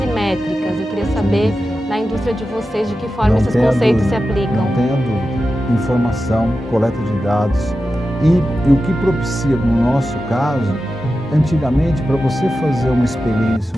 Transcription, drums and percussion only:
0, 0, Header, 1, 2, 480
1, 0, Start_track
1, 0, Tempo, 725514
1, 675, Time_signature, 6, 3, 24, 8
1, 3080, Tempo, 709220
1, 9111, End_track
2, 0, Start_track
2, 0, Title_t, "Taiko and cinematic ensemble drums"
2, 676, Note_on_c, 9, 41, 79
2, 743, Note_off_c, 9, 41, 0
2, 1409, Note_on_c, 9, 41, 66
2, 1475, Note_off_c, 9, 41, 0
2, 2133, Note_on_c, 9, 41, 90
2, 2200, Note_off_c, 9, 41, 0
2, 2610, Note_on_c, 9, 43, 50
2, 2676, Note_off_c, 9, 43, 0
2, 2845, Note_on_c, 9, 41, 71
2, 2912, Note_off_c, 9, 41, 0
2, 3565, Note_on_c, 9, 41, 87
2, 3633, Note_off_c, 9, 41, 0
2, 4050, Note_on_c, 9, 43, 51
2, 4118, Note_off_c, 9, 43, 0
2, 4289, Note_on_c, 9, 41, 72
2, 4357, Note_off_c, 9, 41, 0
2, 5007, Note_on_c, 9, 41, 90
2, 5075, Note_off_c, 9, 41, 0
2, 5489, Note_on_c, 9, 43, 50
2, 5557, Note_off_c, 9, 43, 0
2, 5731, Note_on_c, 9, 41, 74
2, 5799, Note_off_c, 9, 41, 0
2, 6444, Note_on_c, 9, 41, 90
2, 6512, Note_off_c, 9, 41, 0
2, 7163, Note_on_c, 9, 48, 69
2, 7231, Note_off_c, 9, 48, 0
2, 7401, Note_on_c, 9, 47, 76
2, 7468, Note_off_c, 9, 47, 0
2, 7640, Note_on_c, 9, 43, 85
2, 7708, Note_off_c, 9, 43, 0
2, 7875, Note_on_c, 9, 41, 87
2, 7943, Note_off_c, 9, 41, 0
2, 8600, Note_on_c, 9, 41, 70
2, 8668, Note_off_c, 9, 41, 0
2, 9111, End_track
0, 0, End_of_file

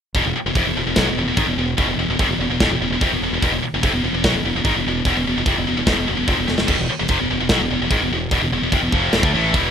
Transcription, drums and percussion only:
0, 0, Header, 1, 2, 480
1, 0, Start_track
1, 0, Tempo, 408441
1, 182, Time_signature, 4, 2, 24, 8
1, 11409, End_track
2, 0, Start_track
2, 0, Title_t, "Drums"
2, 171, Note_on_c, 9, 36, 99
2, 173, Note_on_c, 9, 46, 54
2, 289, Note_off_c, 9, 36, 0
2, 291, Note_off_c, 9, 46, 0
2, 651, Note_on_c, 9, 36, 100
2, 653, Note_on_c, 9, 46, 60
2, 769, Note_off_c, 9, 36, 0
2, 770, Note_off_c, 9, 46, 0
2, 1128, Note_on_c, 9, 38, 108
2, 1128, Note_on_c, 9, 46, 63
2, 1131, Note_on_c, 9, 36, 108
2, 1246, Note_off_c, 9, 38, 0
2, 1246, Note_off_c, 9, 46, 0
2, 1249, Note_off_c, 9, 36, 0
2, 1609, Note_on_c, 9, 46, 62
2, 1611, Note_on_c, 9, 36, 96
2, 1727, Note_off_c, 9, 46, 0
2, 1729, Note_off_c, 9, 36, 0
2, 2092, Note_on_c, 9, 46, 51
2, 2093, Note_on_c, 9, 36, 102
2, 2210, Note_off_c, 9, 36, 0
2, 2210, Note_off_c, 9, 46, 0
2, 2578, Note_on_c, 9, 36, 97
2, 2579, Note_on_c, 9, 46, 56
2, 2695, Note_off_c, 9, 36, 0
2, 2696, Note_off_c, 9, 46, 0
2, 3061, Note_on_c, 9, 36, 100
2, 3061, Note_on_c, 9, 38, 99
2, 3061, Note_on_c, 9, 46, 56
2, 3178, Note_off_c, 9, 36, 0
2, 3179, Note_off_c, 9, 38, 0
2, 3179, Note_off_c, 9, 46, 0
2, 3540, Note_on_c, 9, 36, 98
2, 3541, Note_on_c, 9, 46, 50
2, 3658, Note_off_c, 9, 36, 0
2, 3659, Note_off_c, 9, 46, 0
2, 4025, Note_on_c, 9, 36, 98
2, 4036, Note_on_c, 9, 46, 57
2, 4142, Note_off_c, 9, 36, 0
2, 4153, Note_off_c, 9, 46, 0
2, 4504, Note_on_c, 9, 36, 113
2, 4508, Note_on_c, 9, 46, 59
2, 4621, Note_off_c, 9, 36, 0
2, 4625, Note_off_c, 9, 46, 0
2, 4984, Note_on_c, 9, 36, 102
2, 4987, Note_on_c, 9, 38, 118
2, 4987, Note_on_c, 9, 46, 56
2, 5101, Note_off_c, 9, 36, 0
2, 5105, Note_off_c, 9, 38, 0
2, 5105, Note_off_c, 9, 46, 0
2, 5462, Note_on_c, 9, 36, 97
2, 5464, Note_on_c, 9, 46, 57
2, 5579, Note_off_c, 9, 36, 0
2, 5581, Note_off_c, 9, 46, 0
2, 5935, Note_on_c, 9, 46, 62
2, 5937, Note_on_c, 9, 36, 90
2, 6053, Note_off_c, 9, 46, 0
2, 6055, Note_off_c, 9, 36, 0
2, 6417, Note_on_c, 9, 36, 107
2, 6419, Note_on_c, 9, 46, 61
2, 6534, Note_off_c, 9, 36, 0
2, 6537, Note_off_c, 9, 46, 0
2, 6897, Note_on_c, 9, 36, 116
2, 6897, Note_on_c, 9, 38, 103
2, 6897, Note_on_c, 9, 46, 57
2, 7014, Note_off_c, 9, 36, 0
2, 7015, Note_off_c, 9, 38, 0
2, 7015, Note_off_c, 9, 46, 0
2, 7378, Note_on_c, 9, 36, 103
2, 7381, Note_on_c, 9, 46, 51
2, 7496, Note_off_c, 9, 36, 0
2, 7499, Note_off_c, 9, 46, 0
2, 7616, Note_on_c, 9, 38, 56
2, 7733, Note_off_c, 9, 38, 0
2, 7733, Note_on_c, 9, 38, 88
2, 7850, Note_off_c, 9, 38, 0
2, 7850, Note_on_c, 9, 49, 99
2, 7853, Note_on_c, 9, 36, 101
2, 7967, Note_off_c, 9, 49, 0
2, 7970, Note_off_c, 9, 36, 0
2, 8323, Note_on_c, 9, 46, 60
2, 8331, Note_on_c, 9, 36, 98
2, 8441, Note_off_c, 9, 46, 0
2, 8448, Note_off_c, 9, 36, 0
2, 8805, Note_on_c, 9, 38, 122
2, 8805, Note_on_c, 9, 46, 62
2, 8811, Note_on_c, 9, 36, 101
2, 8922, Note_off_c, 9, 38, 0
2, 8922, Note_off_c, 9, 46, 0
2, 8929, Note_off_c, 9, 36, 0
2, 9291, Note_on_c, 9, 36, 97
2, 9293, Note_on_c, 9, 46, 56
2, 9409, Note_off_c, 9, 36, 0
2, 9410, Note_off_c, 9, 46, 0
2, 9769, Note_on_c, 9, 36, 109
2, 9774, Note_on_c, 9, 46, 55
2, 9886, Note_off_c, 9, 36, 0
2, 9892, Note_off_c, 9, 46, 0
2, 10249, Note_on_c, 9, 36, 100
2, 10252, Note_on_c, 9, 46, 55
2, 10367, Note_off_c, 9, 36, 0
2, 10369, Note_off_c, 9, 46, 0
2, 10488, Note_on_c, 9, 36, 106
2, 10605, Note_off_c, 9, 36, 0
2, 10729, Note_on_c, 9, 38, 111
2, 10729, Note_on_c, 9, 46, 62
2, 10846, Note_off_c, 9, 38, 0
2, 10846, Note_off_c, 9, 46, 0
2, 10849, Note_on_c, 9, 36, 119
2, 10966, Note_off_c, 9, 36, 0
2, 11213, Note_on_c, 9, 36, 101
2, 11215, Note_on_c, 9, 46, 55
2, 11330, Note_off_c, 9, 36, 0
2, 11332, Note_off_c, 9, 46, 0
2, 11409, End_track
0, 0, End_of_file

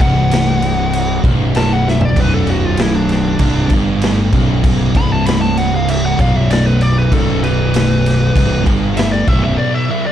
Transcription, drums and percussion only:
0, 0, Header, 1, 2, 480
1, 0, Start_track
1, 0, Tempo, 617920
1, 1687, Time_signature, 4, 2, 24, 8
1, 7856, End_track
2, 0, Start_track
2, 0, Title_t, "Drums"
2, 1, Note_on_c, 9, 36, 107
2, 4, Note_on_c, 9, 49, 63
2, 78, Note_off_c, 9, 36, 0
2, 82, Note_off_c, 9, 49, 0
2, 243, Note_on_c, 9, 49, 87
2, 262, Note_on_c, 9, 38, 120
2, 321, Note_off_c, 9, 49, 0
2, 340, Note_off_c, 9, 38, 0
2, 484, Note_on_c, 9, 49, 63
2, 562, Note_off_c, 9, 49, 0
2, 725, Note_on_c, 9, 49, 80
2, 803, Note_off_c, 9, 49, 0
2, 962, Note_on_c, 9, 36, 106
2, 968, Note_on_c, 9, 49, 59
2, 1040, Note_off_c, 9, 36, 0
2, 1046, Note_off_c, 9, 49, 0
2, 1202, Note_on_c, 9, 49, 70
2, 1220, Note_on_c, 9, 38, 110
2, 1279, Note_off_c, 9, 49, 0
2, 1298, Note_off_c, 9, 38, 0
2, 1462, Note_on_c, 9, 38, 64
2, 1539, Note_off_c, 9, 38, 0
2, 1561, Note_on_c, 9, 43, 93
2, 1639, Note_off_c, 9, 43, 0
2, 1681, Note_on_c, 9, 36, 113
2, 1682, Note_on_c, 9, 49, 83
2, 1759, Note_off_c, 9, 36, 0
2, 1760, Note_off_c, 9, 49, 0
2, 1918, Note_on_c, 9, 49, 62
2, 1995, Note_off_c, 9, 49, 0
2, 2154, Note_on_c, 9, 49, 87
2, 2173, Note_on_c, 9, 38, 121
2, 2232, Note_off_c, 9, 49, 0
2, 2251, Note_off_c, 9, 38, 0
2, 2401, Note_on_c, 9, 49, 69
2, 2419, Note_on_c, 9, 38, 35
2, 2479, Note_off_c, 9, 49, 0
2, 2497, Note_off_c, 9, 38, 0
2, 2634, Note_on_c, 9, 49, 90
2, 2639, Note_on_c, 9, 36, 107
2, 2711, Note_off_c, 9, 49, 0
2, 2716, Note_off_c, 9, 36, 0
2, 2872, Note_on_c, 9, 49, 66
2, 2879, Note_on_c, 9, 36, 107
2, 2950, Note_off_c, 9, 49, 0
2, 2956, Note_off_c, 9, 36, 0
2, 3119, Note_on_c, 9, 49, 81
2, 3138, Note_on_c, 9, 38, 103
2, 3197, Note_off_c, 9, 49, 0
2, 3215, Note_off_c, 9, 38, 0
2, 3361, Note_on_c, 9, 49, 67
2, 3362, Note_on_c, 9, 36, 109
2, 3438, Note_off_c, 9, 49, 0
2, 3439, Note_off_c, 9, 36, 0
2, 3602, Note_on_c, 9, 49, 88
2, 3603, Note_on_c, 9, 36, 114
2, 3680, Note_off_c, 9, 49, 0
2, 3681, Note_off_c, 9, 36, 0
2, 3844, Note_on_c, 9, 36, 108
2, 3844, Note_on_c, 9, 49, 66
2, 3921, Note_off_c, 9, 49, 0
2, 3922, Note_off_c, 9, 36, 0
2, 4089, Note_on_c, 9, 49, 87
2, 4107, Note_on_c, 9, 38, 119
2, 4166, Note_off_c, 9, 49, 0
2, 4185, Note_off_c, 9, 38, 0
2, 4330, Note_on_c, 9, 49, 66
2, 4407, Note_off_c, 9, 49, 0
2, 4571, Note_on_c, 9, 49, 86
2, 4649, Note_off_c, 9, 49, 0
2, 4809, Note_on_c, 9, 36, 110
2, 4812, Note_on_c, 9, 49, 61
2, 4886, Note_off_c, 9, 36, 0
2, 4889, Note_off_c, 9, 49, 0
2, 5053, Note_on_c, 9, 49, 76
2, 5072, Note_on_c, 9, 38, 110
2, 5131, Note_off_c, 9, 49, 0
2, 5150, Note_off_c, 9, 38, 0
2, 5290, Note_on_c, 9, 49, 61
2, 5368, Note_off_c, 9, 49, 0
2, 5530, Note_on_c, 9, 36, 115
2, 5531, Note_on_c, 9, 49, 77
2, 5608, Note_off_c, 9, 36, 0
2, 5609, Note_off_c, 9, 49, 0
2, 5776, Note_on_c, 9, 49, 60
2, 5854, Note_off_c, 9, 49, 0
2, 6012, Note_on_c, 9, 49, 86
2, 6031, Note_on_c, 9, 38, 123
2, 6090, Note_off_c, 9, 49, 0
2, 6108, Note_off_c, 9, 38, 0
2, 6262, Note_on_c, 9, 49, 69
2, 6281, Note_on_c, 9, 38, 38
2, 6340, Note_off_c, 9, 49, 0
2, 6359, Note_off_c, 9, 38, 0
2, 6491, Note_on_c, 9, 36, 115
2, 6497, Note_on_c, 9, 49, 85
2, 6569, Note_off_c, 9, 36, 0
2, 6574, Note_off_c, 9, 49, 0
2, 6729, Note_on_c, 9, 36, 112
2, 6732, Note_on_c, 9, 49, 63
2, 6807, Note_off_c, 9, 36, 0
2, 6810, Note_off_c, 9, 49, 0
2, 6967, Note_on_c, 9, 49, 81
2, 6986, Note_on_c, 9, 38, 114
2, 7045, Note_off_c, 9, 49, 0
2, 7063, Note_off_c, 9, 38, 0
2, 7206, Note_on_c, 9, 36, 110
2, 7206, Note_on_c, 9, 49, 63
2, 7283, Note_off_c, 9, 49, 0
2, 7284, Note_off_c, 9, 36, 0
2, 7856, End_track
0, 0, End_of_file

